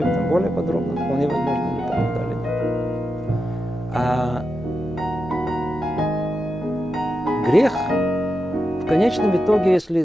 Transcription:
X:1
M:3/4
L:1/16
Q:1/4=93
K:Ebm
V:1 name="Grand piano"
[cf]6 [fa]2 [fb] [fa]2 [eg] | [Bf]3 [ce] B6 z2 | [eg]6 [gb]2 [gc'] [gb]2 [fa] | [ea]6 [gb]2 [ac'] [gb]2 [fa] |
[Be]6 [eg]2 [ea]2 [eg]2 |]
V:2 name="Grand piano"
[F,,,F,,]4 [A,CF]4 [A,CF]4 | [B,,,B,,]4 [B,EF]4 [B,,,B,,]4 | [E,,,E,,]4 [B,EG]4 [B,EG]4 | [A,,,A,,]4 [CEA]4 [CEA]4 |
[G,,,G,,]4 [B,EG]4 [B,EG]4 |]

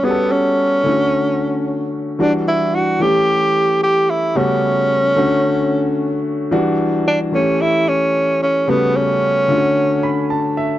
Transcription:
X:1
M:4/4
L:1/8
Q:"Swing 16ths" 1/4=111
K:Amix
V:1 name="Tenor saxophone"
B, C6 z | D E F G3 G E | C6- C z | z2 D C E C2 C |
B, C6 z |]
V:2 name="Grand piano"
z8 | z8 | z8 | z8 |
z4 z b a e |]
V:3 name="Grand piano"
[G,B,CF^GA]3 [D,A,CEF]4- [D,A,CEF] | [E,G,DF]3 [E,A,CG]4- [E,A,CG] | [C,G,A,B,F]3 [D,A,CF]4- [D,A,CF] | [E,G,DF]3 [E,A,CG]4- [E,A,CG] |
[C,G,A,B,F]3 [D,A,C=F^F]4- [D,A,C=F^F] |]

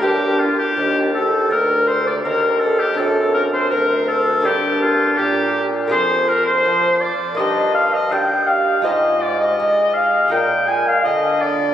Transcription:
X:1
M:4/4
L:1/16
Q:1/4=82
K:Gm
V:1 name="Flute"
G2 F G3 A2 B2 c d B2 A G | A2 B c B2 A2 G2 F2 G3 z | [K:Bbmix] c2 B c3 d2 e2 f e g2 f2 | e2 d e3 f2 g2 a f e2 d2 |]
V:2 name="Oboe"
G2 F G3 A2 B2 c d B2 A G | A2 B c B2 A2 G2 F2 G3 z | [K:Bbmix] c2 B c3 d2 e2 f e g2 f2 | e2 d e3 f2 g2 a f e2 d2 |]
V:3 name="Lute"
[B,DG]16 | [CD]8 [B,DG]8 | [K:Bbmix] [B,FA]8 [B,EG]8 | [A,Fc]8 [A,FB]8 |]
V:4 name="Lute" clef=bass
G,,2 z2 E,,4 D,,4 E,,4 | ^F,,4 D,,4 G,,4 B,,4 | [K:Bbmix] F,,4 F,2 z2 G,,4 G,4 | A,,4 A,4 B,,4 D,4 |]
V:5 name="Bassoon" clef=bass
G,,2 z2 E,,4 D,,4 E,,4 | ^F,,4 D,,4 G,,4 B,,4 | [K:Bbmix] F,,4 F,2 z2 G,,4 G,4 | A,,4 A,4 B,,4 D,4 |]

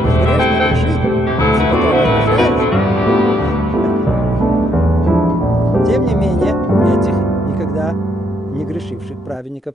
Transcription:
X:1
M:4/4
L:1/8
Q:"Swing" 1/4=179
K:Gmix
V:1 name="Saxophone section"
[A,EGc] [CGAe] [EAcg] [EAcg] z3 [E,A,CG] | [^F,CEA] [A,E^FB] [CFAd] [A,EFc] [A,EFB] [F,CEA] [A,EFB] [F,CEA] | [F,B,DG]6 z2 | z8 |
z8 | z8 | z8 |]
V:2 name="Grand piano"
E,,,2 [A,CG] z E,,,2 [A,CG] z | D,,2 [B,CDE^F] z A,,,2 [B,CDEF] z | G,,2 [A,B,EFG] z D,,2 [A,B,EFG] z | B,,,2 [A,B,D] z E,,2 [F,^G,DE] z |
_B,,,2 [_A,_B,CDG] z D,,2 [CD^F] z | [G,,G,A,B,F]8- | [G,,G,A,B,F]8 |]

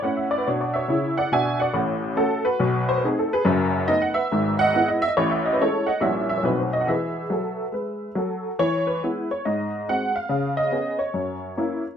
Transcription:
X:1
M:4/4
L:1/16
Q:"Swing" 1/4=140
K:A
V:1 name="Honky-tonk piano"
f e d B c d [ce]4 [df]2 [eg]2 [df]2 | [K:E] z4 [FA]2 [FB]4 =c B G A [GB]2 | z4 d f [Be]4 [df]3 d e d | c e d B [Ac]2 [df]2 [ce]2 e c B =c d f |
[Be]12 z4 | c2 B4 c2 d4 f2 =f2- | =f2 d4 c8 z2 |]
V:2 name="Honky-tonk piano"
[A,,C]4 [B,,D]4 [C,E]4 [B,,D]4 | [K:E] [A,,,A,,]4 [A,C]4 [B,,,B,,]4 [A,=CD]4 | [F,,,F,,]4 [A,B,D]4 [G,,,G,,]4 [G,B,E]4 | [A,,,A,,]4 [G,CE]4 [^A,,,^A,,=G,CE]4 [B,,,B,,=A,=CD]4 |
[E,G]4 [F,A]4 [G,B]4 [F,A]4 | E,4 [G,B,E]4 G,,4 [G,^B,F]4 | C,4 [B,CG]4 F,,4 [^A,CE]4 |]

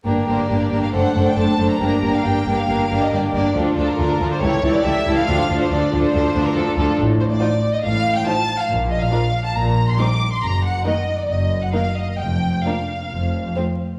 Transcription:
X:1
M:4/4
L:1/16
Q:1/4=138
K:Gm
V:1 name="Violin section"
z2 c d4 f ^f3 g a3 b- | b3 f g3 f4 e d2 d2 | z2 A B4 c ^c3 d =e3 f- | f3 c d3 c4 B A2 A2 |
[K:Eblyd] z2 c d4 e f3 g a3 f | z2 e f4 a b3 c' d'3 c' | b2 _g2 e3 d e3 g f2 e2 | g4 f8 z4 |]
V:2 name="Violin section"
[GB]2 [GB]2 [GB]2 [GB]2 [Ac]2 [Ac]2 [Ac]2 [Ac]2 | [GB]2 [GB]2 [GB]2 [GB]2 [GB]2 [GB]2 [GB]2 [GB]2 | [FA]2 [FA]2 [FA]2 [FA]2 [GA]2 [GA]2 [GA]2 [GA]2 | [FA]2 [FA]2 [FA]2 [FA]2 [FA]2 [FA]2 [FA]2 [FA]2 |
[K:Eblyd] z4 [Fc]4 z4 [Fc]4 | z4 [FB]4 z4 [EB]4 | z4 [EB]4 z4 [EB]4 | z4 [DB]4 z4 [Cc]4 |]
V:3 name="Viola section"
[B,D]2 [B,D]2 [B,D]2 [B,D]2 [A,D]2 [A,D]2 [A,D]2 [A,D]2 | [B,D]2 [B,D]2 [B,D]2 [B,D]2 [B,D]2 [B,D]2 [B,D]2 [B,D]2 | [F,D]2 [F,D]2 [F,D]2 [F,D]2 [=E,=E]2 [E,E]2 [E,E]2 [E,E]2 | [F,D]2 [F,D]2 [F,D]2 [F,D]2 [F,D]2 [F,D]2 [F,D]2 [F,D]2 |
[K:Eblyd] z4 [F,E]4 z4 [F,E]4 | z4 [F,D]4 z4 [G,C]4 | z4 [E,B,]4 z4 [E,B,]4 | z4 [F,B,]4 z4 [F,A,]4 |]
V:4 name="Cello section" clef=bass
G,,2 G,,2 G,,2 G,,2 ^F,,2 F,,2 F,,2 F,,2 | G,,2 G,,2 G,,2 G,,2 G,,2 G,,2 G,,2 G,,2 | D,,2 D,,2 D,,2 D,,2 ^C,,2 C,,2 C,,2 C,,2 | D,,2 D,,2 D,,2 D,,2 D,,2 D,,2 D,,2 D,,2 |
[K:Eblyd] A,,4 z4 A,,4 z4 | B,,4 z4 B,,4 z4 | _G,,4 z4 G,,4 z4 | F,,4 z4 F,,4 z4 |]
V:5 name="Double bass section" clef=bass
G,,,2 G,,,2 G,,,2 G,,,2 ^F,,,2 F,,,2 F,,,2 F,,,2 | G,,,2 G,,,2 G,,,2 G,,,2 G,,,2 G,,,2 G,,,2 G,,,2 | D,,2 D,,2 D,,2 D,,2 ^C,,2 C,,2 C,,2 C,,2 | D,,2 D,,2 D,,2 D,,2 D,,2 D,,2 D,,2 D,,2 |
[K:Eblyd] A,,,4 z4 A,,,4 z4 | B,,,4 z4 B,,,4 z4 | _G,,,4 z4 G,,,4 z4 | F,,,4 z4 F,,,4 z4 |]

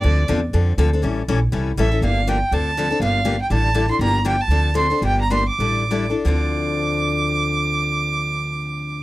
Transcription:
X:1
M:4/4
L:1/8
Q:"Swing" 1/4=243
K:Dm
V:1 name="Violin"
d2 z6 | z6 e2 | f2 g2 a4 | f3 g a3 c' |
b2 g a3 c'2 | g b c' d'4 z | d'8- | d'8 |]
V:2 name="Steel-string acoustic guitar"
[D,F,CDA] z [D,F,CDA] z [D,F,CDA] z [D,F,CDA] [CDA] | [E,G,^CEA] z [E,G,CEA] z [E,G,CEA] z [E,G,CEA] [CEA] | [D,F,B,DG] z [D,F,B,DG] z [D,F,CDA] z [D,F,CDA] [CDA] | [D,F,B,DG] z [D,F,B,DG] z [D,G,DEA] z [D,G,DEA] [DEA] |
[D,F,B,DG] z [D,F,B,DG] z [D,F,CDA] z [D,F,CDA] [CDA] | [D,F,B,DG] z [D,F,B,DG] z [D,G,DEA] z [D,G,DEA] [DEA] | [D,F,CDA]8- | [D,F,CDA]8 |]
V:3 name="Upright bass" clef=bass
D,,2 E,,2 F,,2 D,,2 | A,,,2 B,,,2 ^B,,,2 A,,,2 | G,,,4 D,,4 | G,,,4 A,,,4 |
G,,,4 D,,4 | G,,,4 A,,,4 | D,,8- | D,,8 |]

